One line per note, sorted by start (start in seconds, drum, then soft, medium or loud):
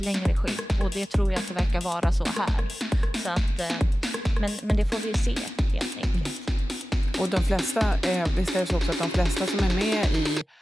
0.03 open hi-hat loud
0.14 snare soft
0.14 closed hi-hat medium
0.25 kick loud
0.25 closed hi-hat medium
0.36 closed hi-hat soft
0.48 snare medium
0.48 open hi-hat loud
0.59 cross-stick medium
0.59 closed hi-hat medium
0.70 kick loud
0.70 snare medium
0.70 closed hi-hat soft
0.81 cross-stick medium
0.81 closed hi-hat soft
0.92 open hi-hat loud
1.03 closed hi-hat soft
1.14 kick loud
1.14 closed hi-hat medium
1.25 closed hi-hat soft
1.36 cross-stick medium
1.36 snare medium
1.36 open hi-hat loud
1.48 closed hi-hat soft
1.59 kick loud
1.59 snare medium
1.59 closed hi-hat medium
1.70 closed hi-hat soft
1.81 open hi-hat loud
1.92 closed hi-hat medium
2.03 kick loud
2.03 closed hi-hat medium
2.14 closed hi-hat soft
2.25 snare medium
2.25 open hi-hat loud
2.36 cross-stick medium
2.36 closed hi-hat medium
2.48 kick loud
2.48 snare medium
2.48 closed hi-hat soft
2.59 cross-stick medium
2.59 closed hi-hat soft
2.70 open hi-hat loud
2.81 snare medium
2.81 closed hi-hat soft
2.92 kick loud
2.92 closed hi-hat soft
3.03 cross-stick medium
3.03 closed hi-hat soft
3.14 snare medium
3.14 open hi-hat loud
3.25 closed hi-hat soft
3.36 kick loud
3.36 snare medium
3.36 closed hi-hat soft
3.48 closed hi-hat soft
3.59 open hi-hat loud
3.70 snare medium
3.70 closed hi-hat soft
3.81 kick loud
3.81 closed hi-hat soft
3.92 closed hi-hat soft
4.03 snare medium
4.03 open hi-hat loud
4.14 cross-stick medium
4.14 closed hi-hat soft
4.25 kick loud
4.25 snare medium
4.25 closed hi-hat soft
4.36 cross-stick medium
4.36 closed hi-hat soft
4.48 open hi-hat loud
4.59 closed hi-hat soft
4.70 kick loud
4.70 closed hi-hat soft
4.81 closed hi-hat soft
4.92 cross-stick medium
4.92 snare medium
4.92 open hi-hat loud
5.03 closed hi-hat medium
5.14 kick loud
5.14 snare medium
5.14 closed hi-hat medium
5.25 closed hi-hat soft
5.36 snare medium
5.36 open hi-hat loud
5.48 closed hi-hat soft
5.59 kick loud
5.59 snare medium
5.59 closed hi-hat soft
5.70 closed hi-hat soft
5.81 snare medium
5.81 open hi-hat loud
5.92 closed hi-hat medium
6.03 kick loud
6.03 snare medium
6.03 closed hi-hat soft
6.14 closed hi-hat soft
6.25 snare medium
6.25 open hi-hat loud
6.36 closed hi-hat soft
6.48 kick loud
6.48 snare medium
6.48 closed hi-hat medium
6.59 closed hi-hat soft
6.70 snare medium
6.70 open hi-hat loud
6.81 closed hi-hat medium
6.92 kick loud
6.92 snare medium
6.92 closed hi-hat soft
7.03 closed hi-hat soft
7.14 snare medium
7.14 open hi-hat medium
7.25 closed hi-hat medium
7.36 kick loud
7.36 snare medium
7.36 closed hi-hat medium
7.48 closed hi-hat soft
7.59 snare medium
7.59 open hi-hat medium
7.70 closed hi-hat medium
7.81 kick loud
7.81 snare medium
7.81 closed hi-hat medium
7.92 closed hi-hat soft
8.03 snare medium
8.03 open hi-hat loud
8.14 closed hi-hat medium
8.25 kick loud
8.25 snare medium
8.25 closed hi-hat medium
8.37 closed hi-hat soft
8.48 snare medium
8.48 open hi-hat loud
8.59 closed hi-hat soft
8.70 kick loud
8.70 snare medium
8.70 closed hi-hat medium
8.81 snare medium
8.81 closed hi-hat soft
8.92 snare medium
8.92 open hi-hat medium
9.03 snare medium
9.03 closed hi-hat medium
9.14 kick loud
9.14 snare loud
9.14 closed hi-hat medium
9.25 snare medium
9.25 closed hi-hat soft
9.37 snare medium
9.37 open hi-hat loud
9.48 snare medium
9.48 closed hi-hat medium
9.59 kick loud
9.59 snare medium
9.59 closed hi-hat medium
9.70 snare medium
9.70 closed hi-hat soft
9.81 snare loud
9.81 open hi-hat loud
9.92 snare medium
9.92 closed hi-hat medium
10.03 kick loud
10.03 snare loud
10.03 closed hi-hat medium
10.14 snare medium
10.14 closed hi-hat soft
10.25 snare medium
10.25 open hi-hat medium
10.37 snare medium
10.37 closed hi-hat medium